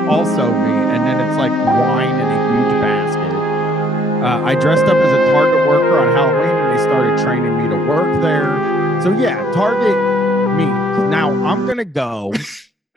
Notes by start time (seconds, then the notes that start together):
Already playing: F3 G3 C4 E4 G4 C5 G5
0.11 D#3 G#3
0.16 D#4
0.93 G#3
1.67 G5
1.72 F4 G4
2.22 G#4
3.26 G#4
4.28 C5
4.76 C5
5.83 A#4
6.34 G#4
7.37 G#4
8.37 B2 G4
8.93 G3
9.36 C5
9.44 B4
9.95 B3 G4
10.22 B4
10.46 G4
10.97 G3
11.49 G4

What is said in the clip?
Also, me. And then it's like wine in a huge basket. Uh, I dressed up as a Target worker on Halloween and they started training me to work there. So, yeah, Target memes. Now, I'm going to go.